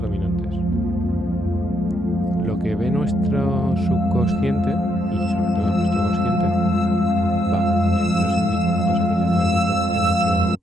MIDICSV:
0, 0, Header, 1, 5, 480
1, 0, Start_track
1, 0, Key_signature, -4, "minor"
1, 0, Tempo, 500000
1, 10136, End_track
2, 0, Start_track
2, 0, Title_t, "Synth texture"
2, 0, Program_c, 0, 99
2, 3016, Note_on_c, 0, 88, 69
2, 10136, Note_off_c, 0, 88, 0
2, 10136, End_track
3, 0, Start_track
3, 0, Title_t, "Analog synth pad"
3, 0, Program_c, 1, 89
3, 0, Note_on_c, 1, 55, 83
3, 0, Note_on_c, 1, 56, 69
3, 0, Note_on_c, 1, 77, 69
3, 10136, Note_off_c, 1, 55, 0
3, 10136, Note_off_c, 1, 56, 0
3, 10136, Note_off_c, 1, 77, 0
3, 10136, End_track
4, 0, Start_track
4, 0, Title_t, "Kettle gongs"
4, 0, Program_c, 2, 14
4, 0, Note_on_c, 2, 36, 43
4, 691, Note_on_c, 2, 58, 37
4, 4486, Note_off_c, 2, 36, 0
4, 6862, Note_off_c, 2, 58, 0
4, 10136, End_track
5, 0, Start_track
5, 0, Title_t, "Synth drone"
5, 0, Program_c, 3, 95
5, 0, Note_on_c, 3, 41, 66
5, 0, Note_on_c, 3, 53, 65
5, 10136, Note_off_c, 3, 41, 0
5, 10136, Note_off_c, 3, 53, 0
5, 10136, End_track
0, 0, End_of_file